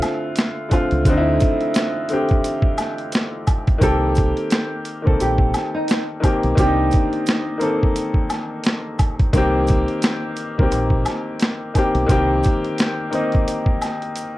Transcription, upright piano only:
0, 0, Header, 1, 2, 480
1, 0, Start_track
1, 0, Tempo, 689655
1, 735, Time_signature, 4, 2, 24, 8
1, 10006, End_track
2, 0, Start_track
2, 0, Title_t, "Upright piano"
2, 0, Program_c, 0, 0
2, 0, Control_c, 0, 64, 127
2, 0, Note_on_c, 0, 50, 90
2, 0, Note_on_c, 0, 57, 79
2, 0, Note_on_c, 0, 60, 82
2, 0, Note_on_c, 0, 64, 81
2, 0, Note_on_c, 0, 65, 96
2, 268, Note_off_c, 0, 50, 0
2, 274, Note_off_c, 0, 57, 0
2, 277, Note_off_c, 0, 60, 0
2, 307, Note_off_c, 0, 65, 0
2, 479, Note_on_c, 0, 50, 90
2, 488, Note_on_c, 0, 57, 81
2, 500, Note_on_c, 0, 60, 78
2, 510, Note_on_c, 0, 65, 93
2, 672, Note_off_c, 0, 50, 0
2, 677, Note_off_c, 0, 57, 0
2, 683, Note_off_c, 0, 60, 0
2, 688, Note_off_c, 0, 65, 0
2, 739, Note_on_c, 0, 50, 106
2, 750, Note_on_c, 0, 57, 102
2, 761, Note_on_c, 0, 60, 102
2, 770, Note_on_c, 0, 63, 95
2, 804, Note_off_c, 0, 63, 0
2, 818, Note_off_c, 0, 64, 0
2, 818, Note_on_c, 0, 64, 119
2, 1272, Note_off_c, 0, 50, 0
2, 1278, Note_off_c, 0, 57, 0
2, 1283, Note_off_c, 0, 60, 0
2, 1311, Note_off_c, 0, 64, 0
2, 1455, Note_on_c, 0, 50, 84
2, 1464, Note_on_c, 0, 57, 79
2, 1472, Note_on_c, 0, 60, 77
2, 1485, Note_on_c, 0, 67, 91
2, 2161, Note_off_c, 0, 50, 0
2, 2166, Note_off_c, 0, 57, 0
2, 2170, Note_off_c, 0, 60, 0
2, 2177, Note_off_c, 0, 67, 0
2, 2633, Note_on_c, 0, 51, 93
2, 2643, Note_on_c, 0, 58, 77
2, 2654, Note_on_c, 0, 60, 85
2, 2662, Control_c, 0, 64, 0
2, 2664, Note_on_c, 0, 67, 108
2, 2786, Control_c, 0, 64, 127
2, 3275, Note_off_c, 0, 51, 0
2, 3280, Note_off_c, 0, 58, 0
2, 3285, Note_off_c, 0, 60, 0
2, 3291, Note_off_c, 0, 67, 0
2, 3495, Note_on_c, 0, 51, 74
2, 3508, Note_on_c, 0, 58, 60
2, 3518, Note_on_c, 0, 60, 64
2, 3528, Note_on_c, 0, 69, 80
2, 4105, Note_off_c, 0, 51, 0
2, 4111, Note_off_c, 0, 58, 0
2, 4116, Note_off_c, 0, 60, 0
2, 4121, Note_off_c, 0, 69, 0
2, 4316, Note_on_c, 0, 51, 89
2, 4329, Note_on_c, 0, 58, 85
2, 4338, Note_on_c, 0, 60, 79
2, 4349, Note_on_c, 0, 67, 92
2, 4511, Note_off_c, 0, 51, 0
2, 4517, Note_off_c, 0, 58, 0
2, 4522, Note_off_c, 0, 60, 0
2, 4527, Note_off_c, 0, 67, 0
2, 4560, Note_on_c, 0, 51, 100
2, 4575, Note_on_c, 0, 58, 86
2, 4582, Note_on_c, 0, 60, 84
2, 4595, Note_on_c, 0, 62, 86
2, 4637, Note_off_c, 0, 62, 0
2, 4639, Note_on_c, 0, 63, 108
2, 5103, Note_off_c, 0, 51, 0
2, 5110, Note_off_c, 0, 58, 0
2, 5114, Note_off_c, 0, 60, 0
2, 5142, Note_off_c, 0, 63, 0
2, 5275, Note_on_c, 0, 51, 85
2, 5286, Note_on_c, 0, 58, 84
2, 5296, Note_on_c, 0, 60, 74
2, 5309, Note_on_c, 0, 69, 88
2, 5991, Note_off_c, 0, 51, 0
2, 5997, Note_off_c, 0, 58, 0
2, 6002, Note_off_c, 0, 60, 0
2, 6008, Note_off_c, 0, 69, 0
2, 6494, Note_on_c, 0, 51, 110
2, 6502, Note_on_c, 0, 58, 110
2, 6514, Note_on_c, 0, 60, 113
2, 6526, Note_on_c, 0, 67, 127
2, 7126, Note_off_c, 0, 51, 0
2, 7130, Note_off_c, 0, 58, 0
2, 7136, Note_off_c, 0, 60, 0
2, 7142, Note_off_c, 0, 67, 0
2, 7363, Note_on_c, 0, 51, 83
2, 7373, Note_on_c, 0, 58, 79
2, 7382, Note_on_c, 0, 60, 84
2, 7396, Note_on_c, 0, 67, 86
2, 7959, Note_off_c, 0, 51, 0
2, 7964, Note_off_c, 0, 58, 0
2, 7968, Note_off_c, 0, 60, 0
2, 7975, Note_off_c, 0, 67, 0
2, 8171, Note_on_c, 0, 51, 80
2, 8180, Note_on_c, 0, 58, 80
2, 8192, Note_on_c, 0, 60, 80
2, 8202, Note_on_c, 0, 67, 100
2, 8358, Note_off_c, 0, 51, 0
2, 8363, Note_off_c, 0, 58, 0
2, 8369, Note_off_c, 0, 60, 0
2, 8374, Note_off_c, 0, 67, 0
2, 8397, Note_on_c, 0, 51, 112
2, 8407, Note_on_c, 0, 58, 99
2, 8420, Note_on_c, 0, 60, 99
2, 8431, Note_on_c, 0, 67, 127
2, 8941, Note_off_c, 0, 51, 0
2, 8946, Note_off_c, 0, 58, 0
2, 8953, Note_off_c, 0, 60, 0
2, 8958, Note_off_c, 0, 67, 0
2, 9121, Note_on_c, 0, 51, 77
2, 9127, Note_on_c, 0, 58, 82
2, 9141, Note_on_c, 0, 60, 84
2, 9150, Note_on_c, 0, 63, 92
2, 9834, Note_off_c, 0, 51, 0
2, 9837, Note_off_c, 0, 58, 0
2, 9844, Note_off_c, 0, 60, 0
2, 9849, Note_off_c, 0, 63, 0
2, 10006, End_track
0, 0, End_of_file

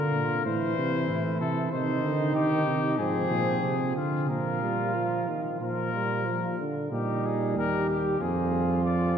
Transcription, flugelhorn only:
0, 0, Header, 1, 2, 480
1, 0, Start_track
1, 0, Key_signature, -3, "major"
1, 0, Tempo, 632244
1, 1314, Time_signature, 4, 2, 24, 8
1, 2270, Tempo, 655022
1, 5150, Tempo, 642398
1, 6833, End_track
2, 0, Start_track
2, 0, Title_t, "Flugelhorn"
2, 0, Program_c, 0, 56
2, 0, Note_on_c, 0, 65, 61
2, 341, Note_off_c, 0, 65, 0
2, 345, Note_on_c, 0, 64, 65
2, 1291, Note_off_c, 0, 64, 0
2, 1316, Note_on_c, 0, 63, 80
2, 2253, Note_off_c, 0, 63, 0
2, 2266, Note_on_c, 0, 60, 73
2, 2997, Note_off_c, 0, 60, 0
2, 3215, Note_on_c, 0, 65, 74
2, 4154, Note_off_c, 0, 65, 0
2, 4182, Note_on_c, 0, 65, 61
2, 4893, Note_off_c, 0, 65, 0
2, 5147, Note_on_c, 0, 63, 69
2, 5603, Note_off_c, 0, 63, 0
2, 5638, Note_on_c, 0, 67, 68
2, 6104, Note_off_c, 0, 67, 0
2, 6108, Note_on_c, 0, 65, 71
2, 6833, Note_off_c, 0, 65, 0
2, 6833, End_track
0, 0, End_of_file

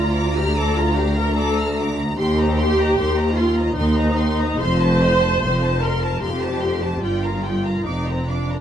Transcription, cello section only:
0, 0, Header, 1, 2, 480
1, 0, Start_track
1, 0, Key_signature, -2, "major"
1, 0, Tempo, 798935
1, 1311, Time_signature, 3, 2, 24, 8
1, 2260, Tempo, 847458
1, 2740, Tempo, 806452
1, 4180, Tempo, 852273
1, 5070, End_track
2, 0, Start_track
2, 0, Title_t, "Cello section"
2, 0, Program_c, 0, 48
2, 0, Note_on_c, 0, 38, 70
2, 1289, Note_off_c, 0, 38, 0
2, 1316, Note_on_c, 0, 39, 83
2, 1732, Note_off_c, 0, 39, 0
2, 1790, Note_on_c, 0, 39, 75
2, 2205, Note_off_c, 0, 39, 0
2, 2262, Note_on_c, 0, 39, 70
2, 2684, Note_off_c, 0, 39, 0
2, 2741, Note_on_c, 0, 41, 73
2, 3167, Note_off_c, 0, 41, 0
2, 3224, Note_on_c, 0, 41, 63
2, 3645, Note_off_c, 0, 41, 0
2, 3703, Note_on_c, 0, 41, 64
2, 4124, Note_off_c, 0, 41, 0
2, 4179, Note_on_c, 0, 43, 61
2, 4591, Note_off_c, 0, 43, 0
2, 4647, Note_on_c, 0, 41, 47
2, 5070, Note_off_c, 0, 41, 0
2, 5070, End_track
0, 0, End_of_file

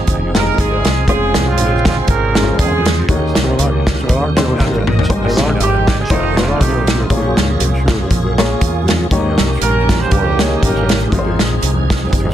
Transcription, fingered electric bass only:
0, 0, Header, 1, 2, 480
1, 0, Start_track
1, 0, Tempo, 502092
1, 1033, Time_signature, 4, 2, 24, 8
1, 11779, End_track
2, 0, Start_track
2, 0, Title_t, "Fingered electric bass"
2, 0, Program_c, 0, 33
2, 73, Note_on_c, 0, 29, 84
2, 481, Note_off_c, 0, 29, 0
2, 558, Note_on_c, 0, 32, 83
2, 781, Note_off_c, 0, 32, 0
2, 813, Note_on_c, 0, 36, 84
2, 999, Note_off_c, 0, 36, 0
2, 1029, Note_on_c, 0, 29, 97
2, 1255, Note_off_c, 0, 29, 0
2, 1294, Note_on_c, 0, 36, 75
2, 1514, Note_off_c, 0, 36, 0
2, 1514, Note_on_c, 0, 34, 82
2, 1921, Note_off_c, 0, 34, 0
2, 1989, Note_on_c, 0, 32, 80
2, 2399, Note_off_c, 0, 32, 0
2, 2476, Note_on_c, 0, 40, 80
2, 2883, Note_off_c, 0, 40, 0
2, 2950, Note_on_c, 0, 39, 91
2, 3176, Note_off_c, 0, 39, 0
2, 3219, Note_on_c, 0, 36, 79
2, 3402, Note_off_c, 0, 36, 0
2, 3434, Note_on_c, 0, 37, 85
2, 3842, Note_off_c, 0, 37, 0
2, 3914, Note_on_c, 0, 39, 74
2, 4322, Note_off_c, 0, 39, 0
2, 4400, Note_on_c, 0, 33, 81
2, 4806, Note_off_c, 0, 33, 0
2, 4875, Note_on_c, 0, 32, 87
2, 5099, Note_off_c, 0, 32, 0
2, 5140, Note_on_c, 0, 34, 87
2, 5323, Note_off_c, 0, 34, 0
2, 5351, Note_on_c, 0, 32, 82
2, 5761, Note_off_c, 0, 32, 0
2, 5832, Note_on_c, 0, 29, 91
2, 6241, Note_off_c, 0, 29, 0
2, 6320, Note_on_c, 0, 35, 73
2, 6726, Note_off_c, 0, 35, 0
2, 6790, Note_on_c, 0, 34, 94
2, 7017, Note_off_c, 0, 34, 0
2, 7052, Note_on_c, 0, 37, 87
2, 7239, Note_off_c, 0, 37, 0
2, 7269, Note_on_c, 0, 36, 83
2, 7680, Note_off_c, 0, 36, 0
2, 7751, Note_on_c, 0, 34, 90
2, 8161, Note_off_c, 0, 34, 0
2, 8235, Note_on_c, 0, 40, 81
2, 8643, Note_off_c, 0, 40, 0
2, 8710, Note_on_c, 0, 39, 91
2, 8936, Note_off_c, 0, 39, 0
2, 8978, Note_on_c, 0, 36, 81
2, 9161, Note_off_c, 0, 36, 0
2, 9189, Note_on_c, 0, 34, 83
2, 9599, Note_off_c, 0, 34, 0
2, 9673, Note_on_c, 0, 37, 83
2, 10081, Note_off_c, 0, 37, 0
2, 10159, Note_on_c, 0, 33, 84
2, 10564, Note_off_c, 0, 33, 0
2, 10632, Note_on_c, 0, 32, 86
2, 10857, Note_off_c, 0, 32, 0
2, 10898, Note_on_c, 0, 34, 81
2, 11081, Note_off_c, 0, 34, 0
2, 11116, Note_on_c, 0, 36, 85
2, 11522, Note_off_c, 0, 36, 0
2, 11594, Note_on_c, 0, 31, 89
2, 11779, Note_off_c, 0, 31, 0
2, 11779, End_track
0, 0, End_of_file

